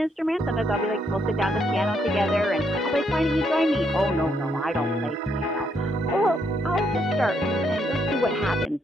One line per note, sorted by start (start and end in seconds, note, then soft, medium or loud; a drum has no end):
0.39 0.72 G#1 medium
0.39 3.03 B3 medium
0.39 3.03 D#4 medium
0.39 3.03 F#4 medium
0.39 3.04 A#4 medium
0.74 0.96 F#3 medium
0.74 0.95 B3 medium
0.74 0.95 D#4 medium
0.74 0.95 G#4 medium
1.07 1.56 G#1 medium
1.41 1.62 F#3 medium
1.41 1.62 B3 soft
1.41 1.62 D#4 medium
1.41 1.62 G#4 medium
1.41 1.59 G#5 medium
1.58 1.90 G#2 medium
1.58 1.76 F#5 medium
1.76 1.92 D#5 medium
1.95 2.10 D5 medium
2.08 2.39 F#2 medium
2.08 2.29 F#3 medium
2.08 2.29 B3 medium
2.08 2.29 D#4 medium
2.08 2.28 G#4 medium
2.08 2.26 C#5 medium
2.28 2.42 D#5 medium
2.44 2.60 D5 medium
2.59 2.73 G#1 medium
2.59 2.77 C#5 medium
2.75 2.96 F#3 soft
2.75 2.96 B3 medium
2.75 2.96 D#4 medium
2.75 2.95 G#4 medium
2.75 2.93 B4 medium
2.92 3.11 G#4 medium
2.92 muted fingered electric bass stroke soft
3.08 3.39 C#2 loud
3.08 5.71 D#4 medium
3.08 5.71 E4 medium
3.08 5.71 G#4 medium
3.08 5.71 B4 medium
3.08 3.42 B4 medium
3.41 3.63 B3 medium
3.41 3.63 E4 medium
3.41 3.62 G#4 medium
3.41 4.08 C#5 loud
3.75 4.23 C#2 medium
4.08 4.30 B3 soft
4.08 4.29 E4 medium
4.08 4.29 G#4 medium
4.26 4.57 C#3 medium
4.74 5.06 A#2 medium
4.74 4.96 B3 medium
4.74 4.96 E4 medium
4.74 4.96 G#4 medium
4.74 5.05 G#5 medium
5.08 5.24 E5 medium
5.25 5.41 C#2 medium
5.25 5.40 D#5 medium
5.41 5.63 B3 medium
5.41 5.63 E4 medium
5.41 5.63 G#4 medium
5.41 5.72 D#5 medium
5.60 muted fingered electric bass stroke soft
5.74 6.06 G#1 medium
5.74 8.65 D#3 medium
5.74 8.65 B3 medium
5.74 8.65 F#4 medium
5.74 8.65 B4 medium
6.08 6.30 F#3 medium
6.08 6.29 B3 medium
6.08 6.29 D#4 medium
6.08 6.29 G#4 medium
6.41 6.90 G#1 medium
6.75 6.96 F#3 medium
6.75 6.96 B3 medium
6.75 6.96 D#4 medium
6.75 6.96 G#4 medium
6.79 6.95 G#5 medium
6.93 7.24 G#2 medium
6.93 7.09 F#5 medium
7.12 7.29 D#5 medium
7.29 7.43 C#5 medium
7.42 7.73 F#2 medium
7.42 7.63 F#3 medium
7.42 7.63 B3 medium
7.42 7.63 D#4 medium
7.42 7.62 G#4 medium
7.42 7.61 C#5 medium
7.65 7.77 D#5 medium
7.79 7.94 C#5 medium
7.93 8.07 G#1 medium
7.93 8.09 C#5 medium
8.08 8.29 F#3 soft
8.08 8.29 B3 medium
8.08 8.29 D#4 medium
8.08 8.29 G#4 medium
8.12 8.31 B4 medium
8.26 muted fingered electric bass stroke soft
8.31 8.46 G#4 medium
8.42 8.65 G#1 loud
8.46 8.65 B4 medium